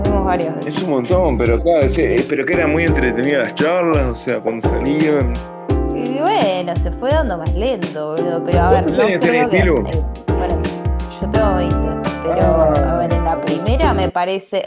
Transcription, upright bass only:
X:1
M:4/4
L:1/16
Q:"Swing 16ths" 1/4=85
K:Dm
V:1 name="Upright bass" clef=bass
D,,2 z4 C,,2 z2 C,,2 z2 E,,2 | z16 | z16 | F,,2 D,, z3 C,,2 z3 _E,, z3 ^C,, |
D,,6 C,,2 z6 E,,2 |]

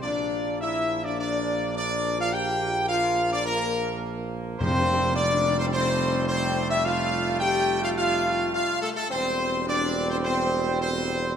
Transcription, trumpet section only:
X:1
M:4/4
L:1/16
Q:1/4=106
K:F
V:1 name="Trumpet section"
d4 e3 d d4 d3 f | g4 f3 d B4 z4 | c4 d3 c c4 c3 e | f4 g3 f f4 f2 A A |
c4 d3 c c4 c4 |]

